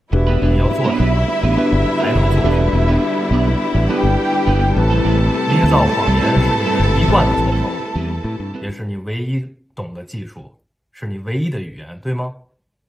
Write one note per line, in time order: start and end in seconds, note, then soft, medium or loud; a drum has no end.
0.12 0.36 E1 loud
0.12 4.72 D3 medium
0.12 9.36 G3 medium
0.12 4.72 B3 medium
0.12 1.09 D4 medium
0.12 2.42 E4 medium
0.12 3.85 E4 medium
0.12 1.09 F#4 medium
0.12 1.10 G4 medium
0.12 1.10 B4 medium
0.12 3.86 E5 medium
0.12 muted clean electric guitar stroke soft
0.27 0.40 B3 medium
0.27 0.41 D4 medium
0.27 0.41 G4 medium
0.27 0.41 B4 medium
0.42 0.65 E1 medium
0.42 0.54 B3 medium
0.42 0.54 D4 medium
0.42 0.54 G4 medium
0.42 0.54 B4 medium
0.56 muted clean electric guitar stroke soft
0.71 muted clean electric guitar stroke soft
0.84 0.98 B3 medium
0.84 0.99 D4 medium
0.84 0.99 G4 medium
0.84 1.00 B4 medium
0.99 1.22 B1 medium
0.99 1.11 B3 medium
0.99 1.12 D4 medium
0.99 1.12 G4 medium
0.99 1.12 B4 medium
1.13 muted clean electric guitar stroke medium
1.28 muted clean electric guitar stroke soft
1.43 1.55 A1 medium
1.43 1.56 B3 medium
1.43 1.56 D4 medium
1.43 1.55 G4 medium
1.43 1.55 B4 medium
1.57 1.73 B3 loud
1.57 2.29 D4 medium
1.57 1.72 D4 medium
1.57 2.30 F#4 medium
1.57 1.71 G4 medium
1.57 2.30 G4 medium
1.57 1.71 B4 loud
1.57 2.30 B4 medium
1.72 1.84 G1 loud
1.72 muted clean electric guitar stroke soft
1.87 muted clean electric guitar stroke soft
2.00 2.13 B3 medium
2.00 2.14 D4 medium
2.00 2.14 G4 medium
2.00 2.14 B4 medium
2.15 2.38 F#1 medium
2.15 muted clean electric guitar stroke soft
2.31 muted clean electric guitar stroke soft
2.44 2.67 E1 medium
2.44 2.60 B3 medium
2.44 3.41 D4 medium
2.44 2.61 D4 medium
2.44 4.74 E4 medium
2.44 3.41 F#4 medium
2.44 3.41 G4 medium
2.44 2.60 G4 medium
2.44 2.51 A4 medium
2.44 2.60 B4 medium
2.52 3.45 B4 medium
2.61 muted clean electric guitar stroke soft
2.73 2.96 E1 medium
2.73 muted clean electric guitar stroke soft
2.88 3.01 B3 medium
2.88 3.01 D4 medium
2.88 3.01 G4 medium
2.88 3.00 B4 medium
3.17 muted clean electric guitar stroke soft
3.31 3.54 B1 medium
3.31 3.47 B3 medium
3.31 3.48 D4 medium
3.31 3.47 G4 loud
3.31 3.48 D5 loud
3.48 muted clean electric guitar stroke soft
3.75 3.86 A1 medium
3.75 muted clean electric guitar stroke soft
3.89 4.05 B3 medium
3.89 4.62 D4 medium
3.89 4.04 D4 medium
3.89 4.62 E4 medium
3.89 4.62 G4 medium
3.89 4.75 G4 medium
3.89 4.03 G4 medium
3.89 4.62 B4 medium
3.89 4.03 B4 medium
3.89 4.76 G5 medium
4.03 4.15 G1 medium
4.03 muted clean electric guitar stroke soft
4.32 muted clean electric guitar stroke soft
4.47 4.70 G1 medium
4.47 4.63 B3 medium
4.47 4.62 D4 medium
4.47 4.61 G4 loud
4.47 4.60 B4 loud
4.62 muted clean electric guitar stroke medium
4.75 4.99 A1 loud
4.75 9.36 C3 medium
4.75 9.36 A3 medium
4.75 4.83 B3 medium
4.75 9.36 E4 loud
4.75 5.73 E4 medium
4.75 5.74 G4 medium
4.75 9.36 A4 medium
4.75 5.74 B4 loud
4.75 9.36 A5 loud
4.75 muted clean electric guitar stroke soft
4.83 5.76 C4 medium
4.90 5.04 G3 medium
4.90 5.04 C4 medium
4.90 5.05 E4 medium
4.90 5.05 A4 medium
5.05 5.28 A1 medium
5.05 5.17 G3 medium
5.05 5.18 C4 medium
5.05 5.18 E4 medium
5.05 5.18 A4 medium
5.20 muted clean electric guitar stroke medium
5.34 muted clean electric guitar stroke soft
5.50 5.63 G3 medium
5.50 5.63 C4 medium
5.50 5.64 E4 medium
5.50 5.64 A4 medium
5.63 5.86 D2 medium
5.63 5.76 G3 medium
5.63 5.76 C4 medium
5.63 5.76 E4 medium
5.63 5.76 A4 medium
5.79 muted clean electric guitar stroke soft
5.92 muted clean electric guitar stroke soft
6.07 6.19 C2 medium
6.07 6.20 G3 medium
6.07 6.20 C4 medium
6.07 6.20 E4 medium
6.07 6.19 A4 medium
6.21 6.37 G3 medium
6.21 6.35 C4 medium
6.21 6.94 C4 medium
6.21 6.35 E4 loud
6.21 6.95 E4 medium
6.21 6.95 G4 medium
6.21 6.34 A4 loud
6.21 6.95 B4 medium
6.36 6.48 B1 medium
6.36 muted clean electric guitar stroke soft
6.50 muted clean electric guitar stroke soft
6.65 6.79 G3 medium
6.65 6.79 C4 medium
6.65 6.79 E4 medium
6.65 6.80 A4 medium
6.80 7.02 G1 medium
6.80 muted clean electric guitar stroke soft
6.96 muted clean electric guitar stroke medium
7.08 7.31 A1 loud
7.08 7.24 G3 medium
7.08 8.05 C4 medium
7.08 7.24 C4 medium
7.08 8.05 E4 medium
7.08 7.24 E4 medium
7.08 8.06 G4 medium
7.08 7.24 A4 medium
7.08 8.06 B4 medium
7.25 muted clean electric guitar stroke soft
7.37 7.60 A1 medium
7.37 muted clean electric guitar stroke soft
7.52 7.65 G3 medium
7.52 7.65 C4 medium
7.52 7.65 E4 medium
7.52 7.64 A4 medium
7.82 muted clean electric guitar stroke soft
7.95 8.18 E2 medium
7.95 8.11 G3 medium
7.95 8.11 C4 medium
7.95 8.10 E4 medium
7.95 8.10 B4 medium
8.10 muted clean electric guitar stroke medium
8.24 8.36 A2 loud
8.40 8.51 G2 medium
8.40 muted clean electric guitar stroke soft
8.54 8.69 G3 medium
8.54 9.26 C4 medium
8.54 8.67 C4 medium
8.54 9.26 E4 medium
8.54 8.67 E4 medium
8.54 9.27 G4 medium
8.54 8.66 A4 loud
8.54 9.27 B4 loud
8.67 8.80 G2 medium
8.67 muted clean electric guitar stroke soft
8.97 9.09 A2 medium
8.97 muted clean electric guitar stroke soft
9.10 9.26 G3 medium
9.10 9.25 C4 medium
9.10 9.24 E4 loud
9.10 9.24 A4 medium
9.25 9.38 G1 medium
9.25 muted clean electric guitar stroke soft